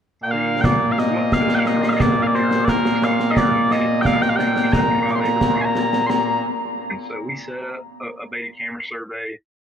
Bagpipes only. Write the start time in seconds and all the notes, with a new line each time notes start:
0.23 A#2 A#3 G5
0.31 F5
0.61 D5 G5
0.92 F5
0.99 D#5
1.33 F5
1.55 G5
1.59 F5
1.67 D#5
1.89 D#5 F5
2.00 D5
2.22 F5
2.27 D5
2.35 C5
2.65 D5
2.69 A#4
3.04 F5
3.31 D#5
3.37 D5
3.71 D#5
4.01 G5
4.06 F5
4.22 G5
4.29 F5
4.36 G5
4.73 A#5
5.11 D6
5.15 C6
5.20 A#5
5.61 G#5 A#5
6.07 A#5 C6